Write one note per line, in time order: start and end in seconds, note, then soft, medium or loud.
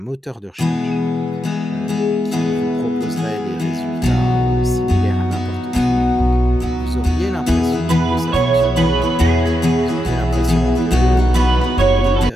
0.58 1.45 E2 medium
0.58 1.45 B2 medium
0.58 1.42 E3 medium
0.58 1.44 G#3 medium
0.58 1.45 B3 medium
0.58 1.45 G#4 medium
1.44 1.87 E3 medium
1.44 1.88 G#3 medium
1.44 1.89 B3 medium
1.44 1.88 G#4 medium
1.88 2.31 E3 soft
1.88 2.31 G#3 medium
1.88 2.32 B3 medium
1.88 2.32 G#4 medium
2.31 3.01 E2 medium
2.31 3.01 B2 medium
2.31 3.01 E3 medium
2.31 3.01 G#3 medium
2.31 3.01 B3 medium
2.31 2.99 G#4 medium
3.00 3.15 E3 soft
3.00 3.16 G#3 soft
3.00 3.17 B3 soft
3.00 3.17 G#4 soft
3.16 3.58 E3 medium
3.16 3.59 G#3 medium
3.16 3.61 B3 medium
3.16 3.61 G#4 medium
3.59 4.03 E3 medium
3.59 4.03 G#3 medium
3.59 4.04 B3 medium
3.59 4.04 G#4 medium
4.02 4.69 B1 medium
4.02 4.89 B2 medium
4.02 4.87 F#3 medium
4.02 4.89 B3 medium
4.02 4.89 D#4 medium
4.02 4.90 F#4 medium
4.88 5.56 F#2 medium
4.88 5.30 F#3 medium
4.88 5.32 B3 medium
4.88 5.32 D#4 medium
4.88 5.32 F#4 medium
5.31 5.73 F#3 medium
5.31 5.75 B3 medium
5.31 5.75 D#4 medium
5.31 5.76 F#4 medium
5.73 6.08 B1 medium
5.73 6.60 B2 medium
5.73 6.59 F#3 medium
5.73 6.60 B3 medium
5.73 6.61 D#4 medium
5.78 6.62 F#4 medium
6.18 6.55 B1 medium
6.60 6.98 C#2 medium
6.60 7.03 F#3 medium
6.60 7.03 B3 medium
6.60 7.05 D#4 medium
6.60 7.05 F#4 medium
7.04 7.41 D#2 medium
7.04 7.47 F#3 medium
7.04 7.46 B3 medium
7.04 7.47 D#4 medium
7.04 7.48 F#4 medium
7.46 7.73 E2 medium
7.46 8.14 E2 medium
7.46 7.74 B2 medium
7.46 7.74 E3 medium
7.46 7.73 B3 medium
7.46 7.72 E4 medium
7.46 7.71 G#4 medium
7.72 7.89 E3 soft
7.72 7.89 B3 soft
7.72 7.90 E4 soft
7.72 7.90 G#4 medium
7.89 8.16 E2 medium
7.89 8.17 B2 medium
7.89 8.17 E3 medium
7.89 8.17 B3 medium
7.89 8.17 E4 medium
7.89 8.16 G#4 medium
7.89 8.32 B4 medium
8.17 8.32 E3 soft
8.17 8.33 B3 soft
8.17 8.34 E4 soft
8.17 8.34 G#4 soft
8.32 8.99 B1 medium
8.32 8.60 E3 soft
8.32 8.61 B3 medium
8.32 8.60 E4 medium
8.32 8.59 G#4 medium
8.32 8.76 C#5 medium
8.60 8.75 E3 soft
8.60 8.76 B3 soft
8.60 8.76 E4 soft
8.60 8.77 G#4 soft
8.76 9.03 E2 medium
8.76 9.03 B2 medium
8.76 9.03 E3 medium
8.76 9.03 B3 medium
8.76 9.02 E4 medium
8.76 9.01 G#4 medium
8.76 9.21 B4 medium
9.02 9.18 E3 soft
9.02 9.18 B3 soft
9.02 9.19 E4 soft
9.02 9.19 G#4 soft
9.19 9.46 E2 medium
9.19 9.86 E2 medium
9.19 9.46 B2 medium
9.19 9.46 E3 medium
9.19 9.46 B3 medium
9.19 9.46 E4 medium
9.19 10.02 G#4 medium
9.19 9.44 G#4 medium
9.46 9.62 E3 soft
9.46 9.62 B3 soft
9.46 9.63 E4 soft
9.46 9.62 G#4 soft
9.62 9.89 E2 medium
9.62 9.89 B2 medium
9.62 9.90 E3 medium
9.62 9.89 B3 medium
9.62 9.88 E4 medium
9.62 9.87 G#4 medium
9.88 10.04 E3 soft
9.88 10.05 B3 soft
9.88 10.06 E4 soft
9.88 10.05 G#4 medium
10.05 10.71 B1 medium
10.05 10.32 E3 medium
10.05 10.32 B3 medium
10.05 10.32 E4 medium
10.05 10.31 G#4 medium
10.32 10.48 E3 soft
10.32 10.48 B3 medium
10.32 10.48 E4 medium
10.32 10.49 G#4 medium
10.48 10.75 E2 medium
10.48 10.75 B2 medium
10.48 10.75 E3 medium
10.48 10.75 B3 medium
10.48 10.75 E4 medium
10.48 10.74 G#4 medium
10.75 10.91 E3 soft
10.75 10.91 B3 medium
10.75 10.92 E4 medium
10.75 10.92 G#4 medium
10.91 11.57 B1 medium
10.91 11.18 B2 medium
10.91 11.18 F#3 medium
10.91 11.18 B3 medium
10.91 11.17 D#4 loud
10.91 11.16 F#4 medium
11.17 11.34 B3 soft
11.17 11.34 D#4 soft
11.17 11.34 F#4 medium
11.34 11.61 B2 medium
11.34 11.61 F#3 medium
11.34 11.62 B3 medium
11.34 11.62 D#4 medium
11.34 11.60 F#4 medium
11.34 11.78 B4 medium
11.61 11.78 B3 soft
11.61 11.79 D#4 soft
11.61 11.78 F#4 soft
11.77 12.30 F#1 medium
11.77 12.04 F#3 medium
11.77 12.05 B3 medium
11.77 12.05 D#4 soft
11.77 12.03 F#4 medium
11.77 12.15 C#5 medium
12.04 12.20 B3 soft
12.04 12.21 D#4 soft
12.04 12.21 F#4 soft
12.15 12.21 A4 medium
12.21 12.30 B2 medium
12.21 12.30 F#3 medium
12.21 12.30 B3 medium
12.21 12.30 D#4 medium
12.21 12.30 F#4 medium
12.21 12.30 B4 medium